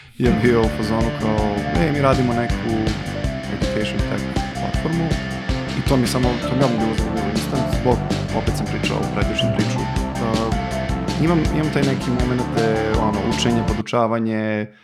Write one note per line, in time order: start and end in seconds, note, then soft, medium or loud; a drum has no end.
0.24 0.38 D2 medium
0.24 0.60 D3 medium
0.24 0.44 F3 medium
0.24 0.42 A3 medium
0.24 0.42 D4 medium
0.24 0.64 F5 medium
0.24 kick medium
0.24 closed hi-hat medium
0.43 0.57 D2 medium
0.43 0.62 F3 soft
0.43 0.61 A3 medium
0.43 0.63 D4 medium
0.43 closed hi-hat soft
0.61 0.76 D2 medium
0.61 0.97 D3 medium
0.61 0.98 F3 medium
0.61 0.99 A3 medium
0.61 0.99 D4 medium
0.61 0.91 D5 medium
0.61 kick medium
0.61 closed hi-hat medium
0.82 0.94 D2 medium
0.82 closed hi-hat soft
0.93 1.00 E5 soft
0.99 1.35 D3 medium
0.99 1.13 D3 medium
0.99 1.19 F3 medium
0.99 1.18 A3 medium
0.99 1.17 D4 medium
0.99 1.36 D5 medium
0.99 kick loud
0.99 closed hi-hat medium
1.18 1.32 D2 medium
1.18 1.36 F3 soft
1.18 1.37 A3 soft
1.18 1.37 D4 soft
1.18 closed hi-hat soft
1.36 1.51 D2 medium
1.36 1.73 D3 medium
1.36 1.57 F3 medium
1.36 1.55 A3 medium
1.36 1.55 D4 medium
1.36 1.63 F5 medium
1.36 kick medium
1.36 closed hi-hat medium
1.56 1.77 D2 medium
1.56 1.74 F3 medium
1.56 1.74 A3 soft
1.56 1.74 D4 medium
1.56 closed hi-hat medium
1.65 1.74 F5 medium
1.74 1.88 G1 medium
1.74 2.12 G2 medium
1.74 2.10 D3 medium
1.74 1.94 F3 medium
1.74 1.93 B3 medium
1.74 1.91 D4 medium
1.74 2.14 G5 medium
1.74 kick medium
1.74 closed hi-hat medium
1.92 2.07 G1 medium
1.92 2.11 F3 soft
1.92 2.11 B3 medium
1.92 2.12 D4 medium
1.92 closed hi-hat soft
2.12 2.37 G1 medium
2.12 2.49 D3 medium
2.12 2.49 F3 medium
2.12 2.50 B3 medium
2.12 2.50 D4 medium
2.12 2.29 F5 medium
2.12 kick medium
2.12 snare medium
2.12 closed hi-hat medium
2.30 3.01 F5 medium
2.30 closed hi-hat soft
2.50 2.62 G2 medium
2.50 2.87 G2 medium
2.50 2.86 D3 medium
2.50 2.70 F3 medium
2.50 2.69 B3 medium
2.50 2.67 D4 medium
2.50 kick medium
2.50 closed hi-hat medium
2.69 2.81 G1 medium
2.69 2.87 F3 soft
2.69 2.87 B3 soft
2.69 2.88 D4 medium
2.69 closed hi-hat soft
2.87 2.99 G1 medium
2.87 3.23 D3 medium
2.87 3.06 F3 medium
2.87 3.06 B3 medium
2.87 3.05 D4 medium
2.87 kick medium
2.87 snare medium
2.87 closed hi-hat medium
3.06 3.19 G1 medium
3.06 3.24 F3 soft
3.06 3.24 B3 medium
3.06 3.23 D4 medium
3.06 closed hi-hat soft
3.15 3.23 D5 medium
3.23 3.37 C2 medium
3.23 3.62 C3 medium
3.23 3.44 G3 medium
3.23 3.44 C4 medium
3.23 3.43 E4 medium
3.23 3.62 E5 medium
3.23 kick medium
3.23 closed hi-hat medium
3.43 3.56 C2 medium
3.43 3.62 G3 medium
3.43 3.63 C4 medium
3.43 3.63 E4 medium
3.43 closed hi-hat soft
3.61 3.74 C2 medium
3.61 3.98 C3 medium
3.61 3.99 G3 medium
3.61 4.00 C4 medium
3.61 4.00 E4 medium
3.61 3.97 C5 medium
3.61 kick medium
3.61 snare medium
3.61 closed hi-hat medium
3.81 3.93 C2 medium
3.81 closed hi-hat soft
3.99 4.36 C3 medium
3.99 4.12 C3 medium
3.99 4.18 G3 medium
3.99 4.18 C4 medium
3.99 4.16 E4 medium
3.99 4.38 C5 medium
3.99 kick loud
3.99 closed hi-hat medium
4.17 4.31 C2 medium
4.17 4.37 G3 soft
4.17 4.38 C4 medium
4.17 4.38 E4 medium
4.17 closed hi-hat medium
4.36 4.49 C2 medium
4.36 4.55 C3 medium
4.36 4.55 G3 medium
4.36 4.56 C4 medium
4.36 4.56 E4 medium
4.36 4.56 G5 medium
4.36 kick medium
4.36 snare loud
4.36 closed hi-hat medium
4.55 4.68 C2 medium
4.55 4.73 C3 medium
4.55 4.74 F3 medium
4.55 4.74 C4 medium
4.55 4.75 F4 medium
4.55 4.75 A4 medium
4.55 4.73 F5 medium
4.55 closed hi-hat medium
4.73 4.87 C2 medium
4.73 5.12 C3 medium
4.73 5.10 F3 medium
4.73 4.94 C4 medium
4.73 4.93 F4 medium
4.73 4.92 A4 medium
4.73 5.82 E5 medium
4.73 kick medium
4.73 closed hi-hat medium
4.93 5.06 C2 medium
4.93 5.11 C4 medium
4.93 5.12 F4 medium
4.93 5.13 A4 medium
4.93 closed hi-hat medium
5.11 5.36 C2 medium
5.11 5.47 F3 medium
5.11 5.48 C4 medium
5.11 5.48 F4 medium
5.11 5.49 A4 medium
5.11 kick medium
5.11 snare medium
5.11 closed hi-hat medium
5.31 closed hi-hat soft
5.48 5.86 C3 medium
5.48 5.61 C3 medium
5.48 5.84 F3 medium
5.48 5.68 C4 medium
5.48 5.67 F4 medium
5.48 5.66 A4 medium
5.48 kick medium
5.48 snare soft
5.67 5.79 C2 medium
5.67 5.85 C4 soft
5.67 5.86 F4 soft
5.67 5.86 A4 medium
5.67 snare soft
5.85 5.99 C2 medium
5.85 6.22 F3 medium
5.85 6.06 C4 medium
5.85 6.05 F4 medium
5.85 6.03 A4 medium
5.85 kick medium
5.85 snare medium
6.04 6.17 C#2 medium
6.04 6.23 C4 medium
6.04 6.23 F4 medium
6.04 6.22 A4 medium
6.04 snare medium
6.23 6.38 D2 medium
6.23 6.40 D3 medium
6.23 6.41 F3 medium
6.23 6.41 A3 medium
6.23 6.42 D5 medium
6.23 kick medium
6.23 crash medium
6.41 6.57 D2 medium
6.41 6.58 D3 medium
6.41 6.59 F3 medium
6.41 6.67 F3 medium
6.41 6.67 C4 medium
6.41 6.66 D4 medium
6.41 6.66 A4 medium
6.41 6.62 D5 medium
6.41 closed hi-hat soft
6.59 6.77 D3 medium
6.59 6.75 D3 medium
6.59 6.77 F3 medium
6.59 6.79 F5 medium
6.59 snare medium
6.59 closed hi-hat medium
6.78 6.94 D2 medium
6.78 6.96 D3 medium
6.78 6.96 F3 medium
6.78 6.97 A3 medium
6.78 7.17 G5 medium
6.78 closed hi-hat soft
6.97 7.12 D2 medium
6.97 7.14 D3 medium
6.97 7.22 F3 medium
6.97 7.14 F3 medium
6.97 7.22 C4 medium
6.97 7.22 D4 medium
6.97 7.22 A4 medium
6.97 kick loud
6.97 closed hi-hat medium
7.16 7.31 D2 medium
7.16 7.34 D3 medium
7.16 7.34 F3 medium
7.16 7.34 A3 medium
7.16 7.55 F5 medium
7.16 closed hi-hat medium
7.35 7.50 D2 medium
7.35 7.52 D3 medium
7.35 7.52 F3 medium
7.35 snare medium
7.35 closed hi-hat medium
7.53 7.68 D2 medium
7.53 7.70 D3 medium
7.53 7.70 F3 medium
7.53 7.73 F3 medium
7.53 7.73 C4 medium
7.53 7.72 D4 medium
7.53 7.72 A4 loud
7.53 7.73 E5 medium
7.53 snare soft
7.53 closed hi-hat medium
7.72 7.87 G1 medium
7.72 7.90 G2 medium
7.72 7.90 D3 medium
7.72 7.90 F3 medium
7.72 8.99 D5 medium
7.72 kick medium
7.72 closed hi-hat medium
7.91 8.06 G1 medium
7.91 8.08 G2 medium
7.91 8.08 D3 medium
7.91 8.16 F3 medium
7.91 8.16 G3 medium
7.91 8.15 B3 medium
7.91 8.15 G4 medium
7.91 kick medium
7.91 closed hi-hat medium
8.09 8.24 G1 medium
8.09 8.26 G2 medium
8.09 8.27 D3 medium
8.09 snare medium
8.09 closed hi-hat medium
8.28 8.43 G1 medium
8.28 8.46 G2 medium
8.28 8.46 D3 medium
8.28 8.46 F3 medium
8.28 closed hi-hat soft
8.47 8.61 G1 medium
8.47 8.64 G2 medium
8.47 8.64 D3 medium
8.47 8.71 F3 medium
8.47 8.71 G3 medium
8.47 8.72 B3 medium
8.47 8.72 G4 medium
8.47 kick loud
8.47 closed hi-hat medium
8.66 8.80 G1 medium
8.66 8.83 G2 medium
8.66 8.84 D3 medium
8.66 8.84 F3 medium
8.66 closed hi-hat medium
8.83 8.99 D2 medium
8.83 9.01 G2 medium
8.83 9.01 D3 medium
8.83 snare medium
8.83 closed hi-hat medium
9.02 9.17 B1 medium
9.02 9.19 G2 medium
9.02 9.20 D3 medium
9.02 9.21 F3 medium
9.02 9.21 G3 medium
9.02 9.21 B3 medium
9.02 9.21 G4 medium
9.02 closed hi-hat medium
9.20 9.36 C2 medium
9.20 9.39 C3 medium
9.20 9.39 G3 medium
9.20 9.40 C4 medium
9.20 9.36 E5 medium
9.20 kick loud
9.20 closed hi-hat medium
9.37 9.55 C2 medium
9.37 9.57 C3 medium
9.37 9.65 G3 medium
9.37 9.57 G3 medium
9.37 9.65 C4 medium
9.37 9.64 E4 medium
9.37 9.64 G4 medium
9.37 9.58 E5 medium
9.37 closed hi-hat medium
9.56 9.76 C3 medium
9.56 9.77 G5 medium
9.56 snare medium
9.56 closed hi-hat medium
9.60 9.74 C3 medium
9.60 9.76 G3 medium
9.76 9.92 C2 medium
9.76 9.95 C3 medium
9.76 9.96 G3 medium
9.76 9.96 C4 loud
9.76 10.15 A5 medium
9.76 closed hi-hat soft
9.96 10.11 C2 medium
9.96 10.13 C3 medium
9.96 10.20 G3 medium
9.96 10.13 G3 medium
9.96 10.20 C4 medium
9.96 10.21 E4 medium
9.96 10.21 G4 medium
9.96 kick medium
9.96 closed hi-hat medium
10.15 10.29 C2 medium
10.15 10.33 C3 medium
10.15 10.33 G3 medium
10.15 10.33 C4 medium
10.15 10.49 G5 medium
10.15 closed hi-hat medium
10.34 10.48 C2 medium
10.34 10.51 C3 medium
10.34 10.51 G3 medium
10.34 snare loud
10.34 closed hi-hat medium
10.51 10.66 C2 medium
10.51 10.69 C3 medium
10.51 10.70 F3 medium
10.51 10.77 F3 medium
10.51 10.70 A3 loud
10.51 10.77 C4 medium
10.51 10.77 E4 medium
10.51 10.76 A4 medium
10.51 10.71 F5 medium
10.51 kick medium
10.51 closed hi-hat medium
10.70 10.85 C2 medium
10.70 10.88 C3 medium
10.70 10.88 F3 medium
10.70 10.88 A3 medium
10.70 11.97 E5 medium
10.70 closed hi-hat medium
10.89 11.03 C2 medium
10.89 11.06 C3 medium
10.89 11.06 F3 medium
10.89 11.14 F3 medium
10.89 11.14 C4 medium
10.89 11.13 E4 medium
10.89 11.13 A4 medium
10.89 kick medium
10.89 closed hi-hat medium
11.07 11.22 C2 medium
11.07 11.24 C3 medium
11.07 11.24 F3 medium
11.07 snare medium
11.07 closed hi-hat medium
11.25 11.41 C2 medium
11.25 11.43 C3 medium
11.25 11.44 F3 medium
11.25 11.44 A3 medium
11.25 closed hi-hat soft
11.44 11.59 C2 medium
11.44 11.62 C3 medium
11.44 11.69 F3 medium
11.44 11.62 F3 medium
11.44 11.69 C4 medium
11.44 11.69 E4 medium
11.44 11.69 A4 medium
11.44 kick loud
11.44 closed hi-hat medium
11.63 11.78 C2 medium
11.63 11.81 C3 medium
11.63 11.81 F3 medium
11.63 11.81 A3 medium
11.63 closed hi-hat medium
11.82 11.97 G2 medium
11.82 11.99 C3 medium
11.82 11.99 F3 medium
11.82 snare loud
11.82 closed hi-hat medium
12.01 12.15 C2 medium
12.01 12.18 C3 medium
12.01 12.18 F3 medium
12.01 12.20 F3 medium
12.01 12.20 C4 medium
12.01 12.20 E4 medium
12.01 12.19 A4 medium
12.01 snare soft
12.01 closed hi-hat medium
12.19 12.34 D2 medium
12.19 12.37 D3 medium
12.19 12.37 F3 medium
12.19 12.37 A3 medium
12.19 kick loud
12.19 closed hi-hat medium
12.38 12.52 D2 medium
12.38 12.55 D3 medium
12.38 12.55 F3 medium
12.38 12.63 F3 medium
12.38 12.63 C4 medium
12.38 12.63 D4 medium
12.38 12.62 A4 medium
12.38 closed hi-hat medium
12.55 12.70 D3 medium
12.55 12.74 D3 medium
12.55 12.74 F3 medium
12.55 12.75 F5 medium
12.55 snare medium
12.55 closed hi-hat medium
12.74 12.89 D2 medium
12.74 12.93 D3 medium
12.74 12.93 F3 medium
12.74 12.93 A3 loud
12.74 12.94 G5 medium
12.74 closed hi-hat soft
12.91 13.08 D2 medium
12.91 13.11 D3 medium
12.91 13.18 F3 medium
12.91 13.11 F3 medium
12.91 13.18 C4 medium
12.91 13.19 D4 medium
12.91 13.19 A4 medium
12.91 13.02 A5 medium
12.91 kick loud
12.91 closed hi-hat medium
13.02 13.31 B5 loud
13.12 13.26 D2 medium
13.12 13.30 D3 medium
13.12 13.31 F3 medium
13.12 13.31 A3 medium
13.12 closed hi-hat medium
13.29 13.45 D2 medium
13.29 13.49 D3 medium
13.29 13.49 F3 medium
13.29 13.49 A5 medium
13.29 snare medium
13.29 closed hi-hat medium
13.47 13.63 A1 medium
13.47 13.69 F3 medium
13.47 13.69 C4 medium
13.47 13.69 D4 medium
13.47 13.68 A4 loud
13.47 13.81 F5 medium
13.47 closed hi-hat medium
13.52 13.68 D3 medium
13.52 13.68 F3 medium
13.68 13.81 G1 medium
13.68 13.81 G2 medium
13.68 13.81 D3 medium
13.68 13.81 F3 medium
13.68 kick medium
13.68 closed hi-hat medium